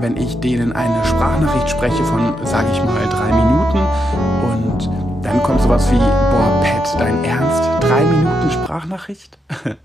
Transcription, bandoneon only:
0.76 E4
1.33 C#4
1.46 D4
1.89 E4
2.17 D4
2.44 C#4
2.87 F#4
3.31 E4
3.74 D4
4.16 C#4
5.29 D4
5.48 E4
5.59 D4
5.69 C#4
5.77 D4
5.86 B3
5.99 C#4
6.40 D4
6.96 B3
7.40 E4
7.82 G#4
8.24 F#4

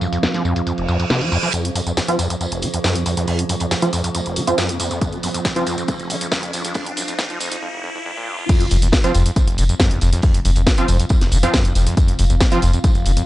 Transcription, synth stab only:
2.08 F3 C4 F4
3.82 F3 C4 F4
4.47 F3 C4 F4
5.56 F3 C4 F4
9.04 F3 C4 F4
10.78 F3 C4 F4
11.43 F3 C4 F4
12.52 F3 C4 F4

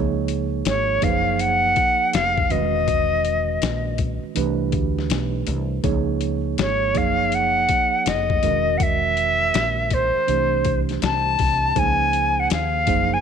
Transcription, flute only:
0.67 C#5
1.03 F5
1.36 F5
1.40 F#5
2.14 F5
2.51 D#5
6.60 C#5
6.97 F5
7.34 F#5
8.08 D#5
8.77 F#5
8.82 E5
9.93 C5
11.04 A5
11.78 G#5
12.39 F#5
12.52 F5
13.13 G#5

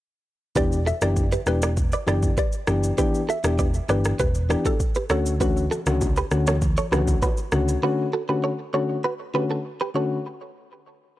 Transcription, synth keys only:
0.55 E3 B3 D4 G4
1.02 E3 B3 D4 G4
1.46 E3 B3 D4 G4
2.07 E3 B3 D4 G4
2.67 E3 B3 D4 G4
2.98 E3 B3 D4 G4
3.44 E3 B3 D4 G4
3.89 E3 B3 D4 G4
4.49 E3 B3 D4 G4
5.10 D3 A3 C#4 F#4
5.40 D3 A3 C#4 F#4
5.86 D3 A3 C#4 F#4
6.31 D3 A3 C#4 F#4
6.92 D3 A3 C#4 F#4
7.52 D3 A3 C#4 F#4
7.83 D3 A3 C#4 F#4
8.29 D3 A3 C#4 F#4
8.73 D3 A3 C#4 F#4
9.34 D3 A3 C#4 F#4
9.94 D3 A3 C#4 F#4

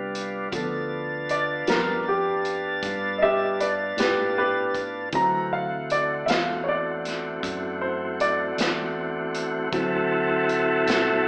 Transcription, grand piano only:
Already playing: F3 B3 A4 F5
0.52 F3 B3 A4
1.31 D5
1.67 F3 G3 B3 A#4
2.08 G4
3.18 D#5
3.22 G4 E5
3.60 B4 D5
3.99 G4 B4
4.38 G4 B4
5.12 E3 F#3 C4 A#5
5.53 F5
5.92 D5
6.26 E5 F5
6.64 C#5
6.69 D5
7.81 C5
8.21 D5
9.71 E3 F#3 C4

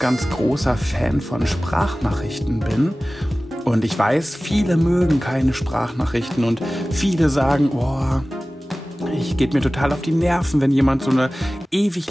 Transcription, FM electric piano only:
Already playing: C4 D#4 G4 A4 A#4
2.10 C#3 C4 D#4 F4 G#4
4.50 C#3 C4 D#4 F4 G#4
6.60 F3 C4 D#4 G4 G#4
9.00 F3 C4 D#4 G4 G#4

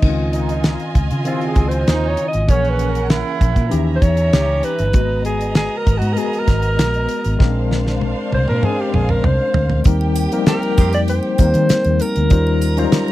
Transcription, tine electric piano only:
0.01 D#3 C4 C#4 D#4
0.10 F4
1.25 C#3 D#3 C4 E4
1.33 F4
2.48 E3 A#3 C#4 G#4
3.70 E3 C#4 D#4 G4
4.93 G#3 A#3 F#4 B4
5.00 B3
6.16 G#3 B3 F#4 G#4
6.24 A#4
7.39 G#3 C4 C#4 A#4
7.46 D4
8.62 G#3 C4 C#4 A#4
8.70 D4
9.85 G3 A#3 C4 D#4 A#4
10.32 F3 A#3 C4 D#4 A#4
10.38 G3
11.39 G3 A#3 C4 D#4 A#4
12.30 G3 C#4 D#4 F4 C5
12.77 F#3 C#4 D#4 F4 C5
12.83 G3

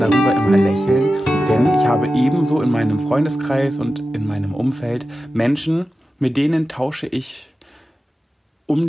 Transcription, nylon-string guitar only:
Already playing: D3 G3
0.08 D4
0.47 G3
0.89 G4
1.26 D3
1.34 A3
1.42 F#4
1.49 A4
1.57 D5
1.65 F#5

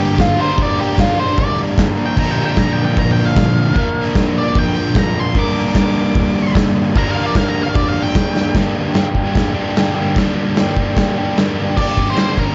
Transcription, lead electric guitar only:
0.00 G4
0.21 F4
0.41 C5
0.62 D5
0.80 G4
1.00 F4
1.19 C5
1.39 D5
2.06 G5
2.19 A#5
2.31 G5
2.45 G5
2.59 A#5
2.73 G5
2.85 G5
2.98 A#5
3.12 G5
3.25 F5
4.38 D5
4.58 G5
4.98 A#5
5.19 C6
5.39 D6
5.77 D6
6.98 A#5
7.10 F5
7.26 D5
7.36 F5
7.49 A#5
7.62 F5
7.75 D5
7.88 F5
8.02 G5
11.77 D5
12.10 C5
12.20 C5
12.39 A#4

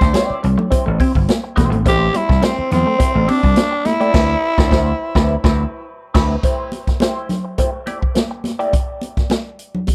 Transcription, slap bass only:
0.01 D2
0.30 muted slap bass stroke
0.44 C2
0.72 muted slap bass stroke
0.87 A1
1.16 G1
1.57 E1
1.73 G#1
1.86 A1
2.29 C2
2.59 muted slap bass stroke
2.72 E2
3.00 muted slap bass stroke
3.15 A1
3.44 C2
4.14 D2
4.58 D2
4.72 D2
5.15 D2
5.44 D2
6.15 D2

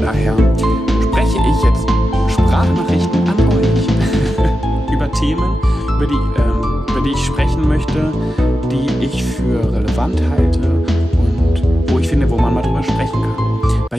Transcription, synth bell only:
0.63 C6
1.13 A#5
1.38 A5
1.63 C6
1.88 C6
2.13 G5
2.38 A5
4.38 A5
4.63 G#5
4.88 A5
5.13 C6
5.38 C6
5.63 D6
5.88 E6
6.13 C6
6.63 D6
6.88 C6
7.14 B5
7.38 A5
12.39 A5
12.63 G#5
12.88 A5
13.13 C6
13.38 C6
13.63 D6

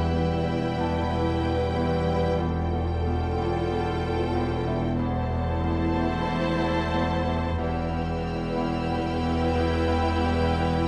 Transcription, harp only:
Already playing: E2 B3
0.12 E2
0.45 E2
0.78 E2
1.10 E2
1.42 E2
1.75 E2
2.08 E2
2.41 E2
2.73 E2
3.06 E2
3.37 E2
3.70 E2
4.02 E2
4.35 E2
4.67 E2
4.99 E2
5.31 E2
5.64 E2
5.97 E2
6.29 E2
6.61 E2
6.93 E2
7.26 E2
7.58 E2
7.91 E2
8.24 E2
8.57 E2
8.90 E2
9.22 E2
9.55 E2
9.88 E2
10.20 E2
10.54 E2

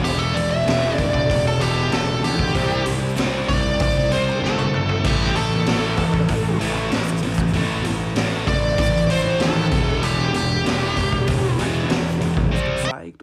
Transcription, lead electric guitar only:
0.04 G4
0.19 A4
0.34 D5
0.51 E5
0.95 D5
1.13 D5
1.47 A4
1.62 G4
1.93 A4
2.24 G4
3.48 D5
3.82 D5
4.13 C5
4.44 A4
5.06 G4
5.37 A4
8.48 D5
8.80 D5
9.11 C5
9.42 A4
10.04 G4
10.36 G4
12.85 E5

